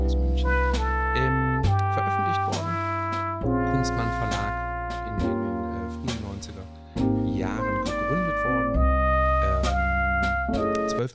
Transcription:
Already playing: C2 B3 D4 E4 G4
0.45 B4
0.73 A4, snare, hi-hat pedal
1.63 G2, brush sweep, snare
1.67 G4
2.52 E4, snare, hi-hat pedal
3.12 snare
3.41 A#1 C4 C#4 F4 G#4, brush sweep
3.46 F4
4.31 snare, hi-hat pedal
4.90 snare
5.18 D#2 A#3 C#4, brush sweep, snare
5.23 F4 G4
6.08 snare, hi-hat pedal
6.95 G#1 A#3 C4 D#4, brush sweep, snare
7.00 G4
7.58 C5
7.86 D5, snare, hi-hat pedal
8.45 C4
8.74 C2 D#5, brush sweep
9.63 D#5 F5, snare, hi-hat pedal
10.22 snare
10.48 A3 C#4
10.53 F#1 E4 D#5, brush sweep, snare
10.60 G#4

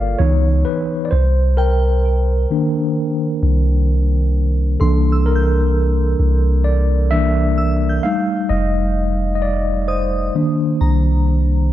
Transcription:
Already playing: G1 A#3 F4 A4 D5 F5 A5
0.19 C#2 E3 B3 D#4 C#5
0.65 B4
1.05 D5
1.11 C2 C5
1.57 A#4 G5
2.50 D#3 A#3 D4
3.43 C2
4.80 C2 E3 A#3 D4 A4 C6
5.12 E6
5.26 A#4
5.36 G6
6.20 C2
6.64 D5
7.11 E3 A#3 D4 E5
7.58 E6
7.89 G6
8.03 G3 A3 D#4 F5
8.49 F1 D#5
9.35 D#5
9.42 D5
9.88 C5 D#6
10.35 D#3 A#3 D4
10.81 C2 A#5

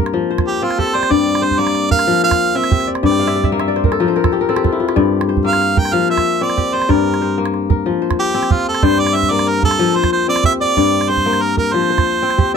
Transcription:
Already playing: G2 A#3 C4 G4 C5 D5
0.00 A#4
0.06 calabash click
0.14 F3
0.30 C5
0.38 calabash thump, calabash click
0.47 G4
0.62 C4 F4, calabash click
0.71 calabash click
0.78 G4 A4, calabash thump
0.87 calabash click
0.95 C5 D5
1.03 calabash click
1.10 G2 D5, calabash thump, calabash click
1.35 calabash click
1.42 C5, calabash click
1.51 calabash thump
1.59 A#3 D5
1.67 calabash click
1.75 calabash click
1.91 A#4 F5, calabash thump
1.99 calabash click
2.07 F3
2.23 C5 F5
2.31 calabash thump, calabash click
2.55 C4 E5, calabash click
2.64 calabash click
2.71 G4, calabash thump
2.80 calabash click
2.87 D5
2.95 calabash click
3.03 G2 D5, calabash thump
3.11 G5
3.20 F5
3.27 E5, calabash click
3.36 D5
3.44 E5, calabash thump, calabash click
3.52 A#3 F5
3.60 E5, calabash click
3.68 D5
3.76 C5, calabash click
3.84 A#4, calabash thump
3.92 A4, calabash click
4.00 F3 A#4, calabash click
4.08 C5
4.16 A#4, calabash click
4.24 A4, calabash thump, calabash click
4.32 G4, calabash click
4.41 A#4
4.49 C4 A4, calabash click
4.56 G4, calabash click
4.64 F4, calabash thump
4.72 E4
4.80 F4
4.88 G4, calabash click
4.96 G2 D5, calabash thump, calabash click
5.21 calabash click
5.29 C5, calabash click
5.37 calabash thump
5.45 A#3 F5
5.53 calabash click
5.61 calabash click
5.77 A#4 G5, calabash thump
5.85 calabash click
5.93 F3 F5
6.09 C5 E5
6.18 calabash thump, calabash click
6.41 C4 D5, calabash click
6.50 calabash click
6.57 G4, calabash thump
6.74 C5 D5
6.82 calabash click
6.89 G2 A#4 D5, calabash thump, calabash click
7.14 calabash click
7.21 C5, calabash click
7.38 A#3
7.46 calabash click
7.54 calabash click
7.70 A#4, calabash thump
7.86 F3
8.02 C5
8.11 calabash thump, calabash click
8.20 G4
8.34 C4, calabash click
8.43 calabash click
8.51 F4 G4, calabash thump
8.59 calabash click
8.69 A4
8.75 calabash click
8.83 G2 C5 D5, calabash thump, calabash click
9.00 D5
9.07 calabash click
9.15 C5 E5, calabash click
9.23 calabash thump
9.31 A#3 D5
9.39 calabash click
9.47 A#4, calabash click
9.63 A#3 A4, calabash thump
9.71 calabash click
9.79 F3
9.96 C5
10.04 calabash thump, calabash click
10.13 C5
10.28 C4 D5, calabash click
10.36 calabash click
10.44 G4 E5, calabash thump
10.52 calabash click
10.61 D5
10.77 G2 D5, calabash thump
11.01 calabash click
11.10 C5
11.17 calabash thump
11.25 A#3, calabash click
11.33 calabash click
11.42 A#4
11.57 A#4, calabash thump
11.73 F3 C5
11.82 calabash click
11.90 C5
11.98 calabash thump, calabash click
12.07 calabash click
12.22 C4
12.30 calabash click
12.38 G4, calabash thump, calabash click

